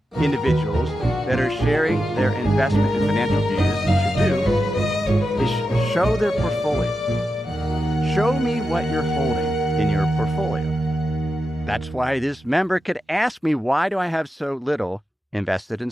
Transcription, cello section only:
0.16 D#3
0.45 D#3
0.74 D#3
1.03 A#2
1.32 A#2
1.60 A#2
1.88 G#2
2.16 G#2
2.44 G#2
2.73 G#2
3.01 G#2
3.30 G#2
3.58 F#2
3.88 F#2
4.17 F#2
4.47 G#2
4.77 G#2
5.08 G#2
5.39 A#2
5.71 A#2
6.04 A#2
6.38 A#2
6.73 A#2
7.09 A#2
7.46 D#3

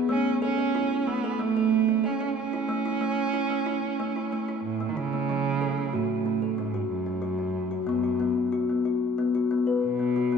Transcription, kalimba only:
0.09 A3
0.42 A4
0.58 C#4
0.75 E4
1.07 A3
1.24 A4
1.39 A3
1.57 A4
1.88 C#4
2.04 A4
2.21 C#4
2.53 E4
2.69 A3
2.86 E4
3.01 A3
3.34 E4
3.50 A3
3.66 E4
4.00 A3
4.16 E4
4.33 A3
4.48 E4
4.80 A3
4.97 E4
5.13 A3
5.29 F#3 C#4
5.61 A4
5.78 A3
5.93 F#4
6.26 C#4
6.42 A4
6.58 C#4
6.74 F#4
7.06 C#4
7.22 F#4
7.39 C#4
7.71 F#4
7.87 F#3 B3
8.03 F#4
8.20 B3
8.52 F#4
8.69 B3
8.85 F#4
9.18 B3
9.35 F#4
9.51 B3
9.67 B4
9.99 B3
10.16 F#4
10.32 B3

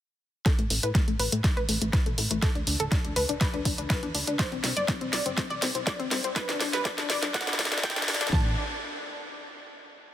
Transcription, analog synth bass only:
0.59 A1
0.70 A1
0.83 A2
1.08 A1
1.19 A1
1.32 A2
1.57 A1
1.69 A1
1.82 A1
2.06 B1
2.18 A1
2.31 A1
2.55 D2
2.67 D2
2.80 D1
3.04 D2
3.16 D2
3.29 D1
3.54 D2
3.65 D2
3.78 D2
4.03 E2
4.15 D2
4.27 D2
4.52 C2
4.64 C2
4.77 G1
5.01 C2
5.13 C2
5.26 G1
5.50 C2
5.62 C2
5.75 C2
6.00 D2
6.11 C2
6.24 C2
6.49 G1
6.61 G1
6.73 G2
6.98 G1
7.10 G1
7.23 G2
7.47 G1
7.59 G1
7.72 G1
7.96 G1
8.08 G2
8.21 G1
8.33 A1

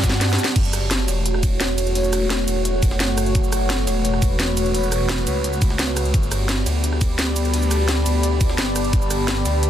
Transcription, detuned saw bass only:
Already playing: G2
0.56 F#1
1.08 E1
1.60 E1
2.48 E1
3.00 F#1
3.35 F#1
3.87 E1
4.40 E1
5.27 C#2
6.14 G1
6.66 D2
7.19 D2
8.06 D2
8.58 G1
8.93 G1
9.45 D2

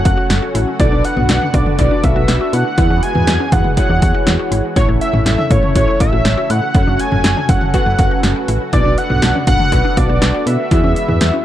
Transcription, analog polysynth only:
Already playing: C#4 F#4 A4 C#5
0.80 D4 F#4 A4 B4
1.54 D4 F#4 A4 B4
1.79 D4 F#4 A4 B4
2.78 E4 F#4 G#4 B4
3.52 E4 F#4 G#4 B4
3.77 E4 F#4 G#4 C#5
4.76 C#4 E4 A4 C#5
5.51 C#4 E4 A4 C#5
5.76 C#4 E4 A4 C#5
6.75 C#4 F#4 A4 C#5
7.49 C#4 F#4 A4 C#5
7.74 C#4 F#4 A4 B4
8.73 D4 F#4 A4 B4
9.47 D4 F#4 A4 B4
9.72 D4 F#4 A4 B4
10.71 E4 F#4 G#4 B4

